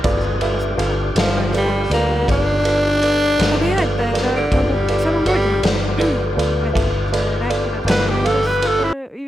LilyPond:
<<
  \new Staff \with { instrumentName = "Upright piano" } { \time 12/8 \key g \mixolydian \tempo 4. = 54 <f' a' b' d''>8 <f' a' b' e''>8 <f' a' b' f''>8 <f' a' b' e''>8 <f' a' b' d''>8 <f' a' b' d''>8 <f' a' b' d''>8 <f' a' b' d''>8 <f' a' b' d''>8 <f' a' b' f''>8 <f' a' b' f''>8 <f' a' b' d''>8 | <f' a' b' d''>8 <f' a' b' d''>8 <f' a' b' d''>8 <f' a' b' d''>8 <f' a' b' d''>8 <f' a' b' d''>8 <f' a' b' e''>8 <f' a' b' d''>8 <f' a' b' d''>8 <f' a' b' d''>8 <f' a' b' f''>8 <f' a' b' f''>8 | }
  \new Staff \with { instrumentName = "Tonewheel organ" } { \time 12/8 \key g \mixolydian <c' ees' fis' aes'>8 <g d' f' g'>1~ <g d' f' g'>4. | <b d' f' g'>1. | }
  \new Staff \with { instrumentName = "Tenor saxophone" } { \time 12/8 \key g \mixolydian r4. f8 g8 bes8 d'2~ d'16 bes8 d16~ | d16 g8. g8 r2. b'16 g'16 a'16 b'16 a'16 e'16 | }
  \new Staff \with { instrumentName = "Fingered electric bass" } { \clef bass \time 12/8 \key g \mixolydian g,,4 g,,8 g,,4 d,8 g,,4. g,,4. | g,,4 g,,8 g,,4 d,8 g,,4. g,,4. | }
  \new DrumStaff \with { instrumentName = "Drums" } \drummode { \time 12/8 <bd cymr>8 cymr8 cymr8 <cymr sn>8 cymr8 cymr8 <bd cymr>8 cymr8 cymr8 <cymr sn>8 cymr8 <cymr sn>8 | <bd cymr>8 cymr8 cymr8 <cymr sn>8 cymr8 cymr8 <bd cymr>8 cymr8 cymr8 <cymr sn>8 cymr8 cymr8 | }
>>